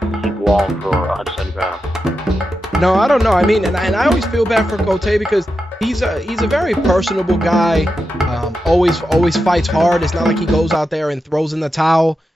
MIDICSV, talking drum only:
0, 0, Header, 1, 2, 480
1, 0, Start_track
1, 0, Key_signature, 6, "major"
1, 0, Tempo, 454890
1, 500, Time_signature, 4, 2, 24, 8
1, 11349, End_track
2, 0, Start_track
2, 0, Title_t, "Talking drum"
2, 0, Program_c, 0, 116
2, 19, Note_on_c, 0, 56, 82
2, 111, Note_off_c, 0, 56, 0
2, 118, Note_on_c, 0, 56, 57
2, 143, Note_off_c, 0, 56, 0
2, 248, Note_on_c, 0, 56, 99
2, 486, Note_off_c, 0, 56, 0
2, 492, Note_on_c, 0, 54, 94
2, 715, Note_off_c, 0, 54, 0
2, 721, Note_on_c, 0, 51, 81
2, 953, Note_off_c, 0, 51, 0
2, 962, Note_on_c, 0, 49, 72
2, 2160, Note_on_c, 0, 51, 89
2, 2176, Note_off_c, 0, 49, 0
2, 2394, Note_on_c, 0, 54, 96
2, 2410, Note_off_c, 0, 51, 0
2, 2874, Note_off_c, 0, 54, 0
2, 2880, Note_on_c, 0, 54, 77
2, 3102, Note_off_c, 0, 54, 0
2, 3109, Note_on_c, 0, 56, 97
2, 3571, Note_off_c, 0, 56, 0
2, 3592, Note_on_c, 0, 56, 86
2, 3845, Note_on_c, 0, 54, 74
2, 3861, Note_off_c, 0, 56, 0
2, 4035, Note_off_c, 0, 54, 0
2, 4041, Note_on_c, 0, 58, 59
2, 4088, Note_on_c, 0, 56, 88
2, 4104, Note_off_c, 0, 58, 0
2, 4272, Note_on_c, 0, 61, 68
2, 4287, Note_off_c, 0, 56, 0
2, 4321, Note_on_c, 0, 58, 91
2, 4336, Note_off_c, 0, 61, 0
2, 4813, Note_on_c, 0, 56, 78
2, 4828, Note_off_c, 0, 58, 0
2, 5046, Note_off_c, 0, 56, 0
2, 5052, Note_on_c, 0, 54, 87
2, 5975, Note_off_c, 0, 54, 0
2, 6751, Note_on_c, 0, 56, 81
2, 7143, Note_on_c, 0, 61, 71
2, 7158, Note_off_c, 0, 56, 0
2, 7231, Note_on_c, 0, 58, 86
2, 7247, Note_off_c, 0, 61, 0
2, 7696, Note_on_c, 0, 56, 87
2, 7712, Note_off_c, 0, 58, 0
2, 7829, Note_on_c, 0, 54, 90
2, 7845, Note_off_c, 0, 56, 0
2, 7936, Note_off_c, 0, 54, 0
2, 7942, Note_on_c, 0, 56, 99
2, 8179, Note_on_c, 0, 54, 89
2, 8195, Note_off_c, 0, 56, 0
2, 8419, Note_on_c, 0, 51, 71
2, 8435, Note_off_c, 0, 54, 0
2, 8591, Note_off_c, 0, 51, 0
2, 8591, Note_on_c, 0, 51, 51
2, 8653, Note_on_c, 0, 49, 61
2, 8668, Note_off_c, 0, 51, 0
2, 9374, Note_off_c, 0, 49, 0
2, 9380, Note_on_c, 0, 51, 84
2, 9630, Note_on_c, 0, 49, 78
2, 9646, Note_off_c, 0, 51, 0
2, 9858, Note_off_c, 0, 49, 0
2, 9865, Note_on_c, 0, 56, 93
2, 10241, Note_off_c, 0, 56, 0
2, 10261, Note_on_c, 0, 56, 76
2, 10343, Note_on_c, 0, 54, 105
2, 10359, Note_off_c, 0, 56, 0
2, 10763, Note_on_c, 0, 58, 76
2, 10778, Note_off_c, 0, 54, 0
2, 10821, Note_on_c, 0, 56, 117
2, 10837, Note_off_c, 0, 58, 0
2, 11059, Note_off_c, 0, 56, 0
2, 11068, Note_on_c, 0, 56, 90
2, 11174, Note_off_c, 0, 56, 0
2, 11310, Note_on_c, 0, 54, 104
2, 11349, Note_off_c, 0, 54, 0
2, 11349, End_track
0, 0, End_of_file